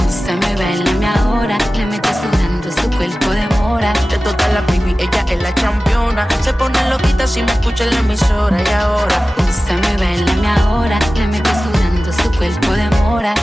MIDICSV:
0, 0, Header, 1, 5, 480
1, 0, Start_track
1, 0, Key_signature, 2, "minor"
1, 0, Tempo, 397351
1, 766, Time_signature, 4, 2, 24, 8
1, 15947, End_track
2, 0, Start_track
2, 0, Title_t, "Guzheng"
2, 0, Program_c, 0, 107
2, 0, Note_on_c, 0, 64, 88
2, 0, Note_on_c, 0, 66, 75
2, 0, Note_on_c, 0, 69, 76
2, 43, Note_on_c, 0, 71, 77
2, 280, Note_on_c, 0, 74, 82
2, 322, Note_off_c, 0, 64, 0
2, 707, Note_off_c, 0, 66, 0
2, 762, Note_on_c, 0, 66, 106
2, 1007, Note_on_c, 0, 64, 83
2, 1238, Note_off_c, 0, 66, 0
2, 1243, Note_on_c, 0, 66, 81
2, 1607, Note_off_c, 0, 66, 0
2, 1612, Note_on_c, 0, 66, 74
2, 1963, Note_off_c, 0, 69, 0
2, 1968, Note_on_c, 0, 69, 77
2, 2199, Note_off_c, 0, 71, 0
2, 2204, Note_on_c, 0, 71, 85
2, 2511, Note_off_c, 0, 74, 0
2, 2686, Note_off_c, 0, 69, 0
2, 2691, Note_on_c, 0, 69, 107
2, 2927, Note_off_c, 0, 71, 0
2, 2931, Note_on_c, 0, 71, 77
2, 3161, Note_off_c, 0, 71, 0
2, 3166, Note_on_c, 0, 71, 81
2, 3522, Note_off_c, 0, 71, 0
2, 3527, Note_on_c, 0, 71, 79
2, 3755, Note_off_c, 0, 69, 0
2, 3760, Note_on_c, 0, 69, 82
2, 4000, Note_off_c, 0, 71, 0
2, 4004, Note_on_c, 0, 71, 75
2, 4122, Note_on_c, 0, 74, 84
2, 4162, Note_off_c, 0, 64, 0
2, 4556, Note_off_c, 0, 66, 0
2, 4607, Note_on_c, 0, 66, 89
2, 4847, Note_on_c, 0, 64, 88
2, 5080, Note_off_c, 0, 66, 0
2, 5085, Note_on_c, 0, 66, 79
2, 5439, Note_off_c, 0, 66, 0
2, 5443, Note_on_c, 0, 66, 81
2, 5796, Note_off_c, 0, 69, 0
2, 5801, Note_on_c, 0, 69, 67
2, 6046, Note_off_c, 0, 71, 0
2, 6051, Note_on_c, 0, 71, 81
2, 6353, Note_off_c, 0, 74, 0
2, 6521, Note_off_c, 0, 69, 0
2, 6526, Note_on_c, 0, 69, 106
2, 6759, Note_off_c, 0, 71, 0
2, 6764, Note_on_c, 0, 71, 82
2, 7002, Note_off_c, 0, 71, 0
2, 7007, Note_on_c, 0, 71, 77
2, 7366, Note_off_c, 0, 69, 0
2, 7371, Note_on_c, 0, 69, 81
2, 7718, Note_off_c, 0, 71, 0
2, 7722, Note_on_c, 0, 71, 81
2, 7961, Note_on_c, 0, 74, 83
2, 8002, Note_off_c, 0, 64, 0
2, 8387, Note_off_c, 0, 66, 0
2, 8443, Note_on_c, 0, 66, 107
2, 8688, Note_on_c, 0, 64, 83
2, 8919, Note_off_c, 0, 66, 0
2, 8924, Note_on_c, 0, 66, 81
2, 9287, Note_off_c, 0, 66, 0
2, 9292, Note_on_c, 0, 66, 74
2, 9644, Note_off_c, 0, 69, 0
2, 9648, Note_on_c, 0, 69, 75
2, 9879, Note_off_c, 0, 71, 0
2, 9884, Note_on_c, 0, 71, 86
2, 10192, Note_off_c, 0, 74, 0
2, 10366, Note_off_c, 0, 69, 0
2, 10371, Note_on_c, 0, 69, 105
2, 10606, Note_off_c, 0, 71, 0
2, 10611, Note_on_c, 0, 71, 79
2, 10841, Note_off_c, 0, 71, 0
2, 10846, Note_on_c, 0, 71, 87
2, 11202, Note_off_c, 0, 71, 0
2, 11207, Note_on_c, 0, 71, 81
2, 11435, Note_off_c, 0, 69, 0
2, 11440, Note_on_c, 0, 69, 86
2, 11680, Note_off_c, 0, 71, 0
2, 11685, Note_on_c, 0, 71, 77
2, 11802, Note_on_c, 0, 74, 88
2, 11843, Note_off_c, 0, 64, 0
2, 12236, Note_off_c, 0, 66, 0
2, 12285, Note_on_c, 0, 66, 92
2, 12525, Note_on_c, 0, 64, 86
2, 12761, Note_off_c, 0, 66, 0
2, 12766, Note_on_c, 0, 66, 81
2, 13124, Note_off_c, 0, 66, 0
2, 13128, Note_on_c, 0, 66, 72
2, 13484, Note_off_c, 0, 69, 0
2, 13489, Note_on_c, 0, 69, 80
2, 13723, Note_off_c, 0, 71, 0
2, 13727, Note_on_c, 0, 71, 79
2, 14033, Note_off_c, 0, 74, 0
2, 14204, Note_off_c, 0, 69, 0
2, 14208, Note_on_c, 0, 69, 105
2, 14445, Note_off_c, 0, 71, 0
2, 14450, Note_on_c, 0, 71, 78
2, 14681, Note_off_c, 0, 71, 0
2, 14686, Note_on_c, 0, 71, 75
2, 15042, Note_off_c, 0, 69, 0
2, 15046, Note_on_c, 0, 69, 79
2, 15396, Note_off_c, 0, 71, 0
2, 15400, Note_on_c, 0, 71, 78
2, 15647, Note_on_c, 0, 73, 88
2, 15680, Note_off_c, 0, 64, 0
2, 15947, Note_off_c, 0, 66, 0
2, 15947, Note_off_c, 0, 69, 0
2, 15947, Note_off_c, 0, 71, 0
2, 15947, Note_off_c, 0, 73, 0
2, 15947, End_track
3, 0, Start_track
3, 0, Title_t, "Analog synth pad"
3, 0, Program_c, 1, 89
3, 0, Note_on_c, 1, 47, 75
3, 0, Note_on_c, 1, 59, 69
3, 0, Note_on_c, 1, 62, 71
3, 0, Note_on_c, 1, 66, 86
3, 727, Note_off_c, 1, 66, 0
3, 766, Note_on_c, 1, 64, 83
3, 4557, Note_off_c, 1, 62, 0
3, 4558, Note_off_c, 1, 47, 0
3, 4558, Note_off_c, 1, 59, 0
3, 4567, Note_off_c, 1, 64, 0
3, 12286, Note_on_c, 1, 50, 76
3, 12286, Note_on_c, 1, 57, 71
3, 12286, Note_on_c, 1, 61, 72
3, 12286, Note_on_c, 1, 66, 86
3, 15947, Note_off_c, 1, 50, 0
3, 15947, Note_off_c, 1, 57, 0
3, 15947, Note_off_c, 1, 61, 0
3, 15947, Note_off_c, 1, 66, 0
3, 15947, End_track
4, 0, Start_track
4, 0, Title_t, "Felt piano"
4, 0, Program_c, 2, 0
4, 0, Control_c, 2, 64, 127
4, 0, Note_on_c, 2, 50, 66
4, 0, Note_on_c, 2, 59, 95
4, 0, Note_on_c, 2, 62, 72
4, 0, Note_on_c, 2, 74, 72
4, 42, Note_off_c, 2, 62, 0
4, 42, Note_on_c, 2, 62, 73
4, 525, Note_off_c, 2, 74, 0
4, 525, Note_on_c, 2, 74, 76
4, 752, Note_off_c, 2, 50, 0
4, 763, Note_off_c, 2, 59, 0
4, 770, Note_on_c, 2, 50, 87
4, 1226, Note_off_c, 2, 50, 0
4, 1244, Note_off_c, 2, 62, 0
4, 1244, Note_on_c, 2, 50, 67
4, 1486, Note_on_c, 2, 59, 93
4, 1706, Note_off_c, 2, 50, 0
4, 1724, Note_on_c, 2, 50, 75
4, 1726, Note_off_c, 2, 74, 0
4, 1966, Note_on_c, 2, 62, 81
4, 2446, Note_on_c, 2, 74, 73
4, 2669, Note_off_c, 2, 50, 0
4, 2686, Note_off_c, 2, 59, 0
4, 2687, Note_on_c, 2, 50, 83
4, 3147, Note_off_c, 2, 50, 0
4, 3165, Note_on_c, 2, 50, 65
4, 3166, Note_off_c, 2, 62, 0
4, 3410, Note_on_c, 2, 59, 95
4, 3627, Note_off_c, 2, 50, 0
4, 3645, Note_on_c, 2, 50, 67
4, 3646, Note_off_c, 2, 74, 0
4, 3889, Note_on_c, 2, 62, 70
4, 4366, Note_on_c, 2, 74, 75
4, 4606, Note_off_c, 2, 50, 0
4, 4606, Note_off_c, 2, 74, 0
4, 4607, Note_off_c, 2, 62, 0
4, 4608, Note_off_c, 2, 59, 0
4, 4622, Control_c, 2, 64, 0
4, 15947, End_track
5, 0, Start_track
5, 0, Title_t, "808-style bass"
5, 0, Program_c, 3, 38
5, 4605, Note_on_c, 3, 35, 112
5, 5297, Note_off_c, 3, 35, 0
5, 5326, Note_on_c, 3, 35, 107
5, 6478, Note_off_c, 3, 35, 0
5, 6526, Note_on_c, 3, 35, 107
5, 7486, Note_on_c, 3, 42, 98
5, 7504, Note_off_c, 3, 35, 0
5, 7606, Note_on_c, 3, 35, 99
5, 7624, Note_off_c, 3, 42, 0
5, 7720, Note_off_c, 3, 35, 0
5, 7726, Note_on_c, 3, 35, 110
5, 8417, Note_off_c, 3, 35, 0
5, 8446, Note_on_c, 3, 35, 112
5, 9137, Note_off_c, 3, 35, 0
5, 9166, Note_on_c, 3, 35, 102
5, 10318, Note_off_c, 3, 35, 0
5, 10366, Note_on_c, 3, 35, 109
5, 11057, Note_off_c, 3, 35, 0
5, 11566, Note_on_c, 3, 35, 108
5, 12257, Note_off_c, 3, 35, 0
5, 12286, Note_on_c, 3, 38, 114
5, 12977, Note_off_c, 3, 38, 0
5, 13006, Note_on_c, 3, 38, 107
5, 14158, Note_off_c, 3, 38, 0
5, 14206, Note_on_c, 3, 38, 107
5, 15166, Note_on_c, 3, 45, 96
5, 15184, Note_off_c, 3, 38, 0
5, 15286, Note_on_c, 3, 38, 99
5, 15304, Note_off_c, 3, 45, 0
5, 15400, Note_off_c, 3, 38, 0
5, 15406, Note_on_c, 3, 38, 104
5, 15947, Note_off_c, 3, 38, 0
5, 15947, End_track
0, 0, End_of_file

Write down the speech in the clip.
Usted me bailame ahora, le mete sudando su cuerpo de mora. De todas las baby, ella es la campeona. Se pone loquita si me escucha en la emisora. Y ahora, Usted me bailame ahora, le mete sudando su cuerpo de mora.